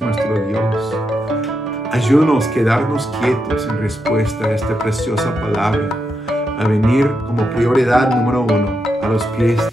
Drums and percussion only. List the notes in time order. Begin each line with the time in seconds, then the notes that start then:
3.51 calabash thump
3.70 calabash click
3.88 calabash thump
4.07 calabash click
4.26 calabash thump
4.44 calabash click
4.62 calabash thump
4.72 calabash click
4.81 calabash click
4.99 calabash thump
5.08 calabash click
5.18 calabash click
5.37 calabash thump
5.55 calabash click
5.73 calabash thump
5.91 calabash click
6.10 calabash thump
6.28 calabash click
6.47 calabash thump
6.65 calabash click
6.83 calabash thump
6.92 calabash click
7.02 calabash click
7.20 calabash thump
7.39 calabash click
7.57 calabash thump
7.75 calabash click
7.94 calabash thump
8.12 calabash click
8.30 calabash thump
8.49 calabash click
8.67 calabash thump
8.85 calabash click
9.04 calabash thump
9.12 calabash click
9.21 calabash click
9.40 calabash thump
9.49 calabash click
9.59 calabash click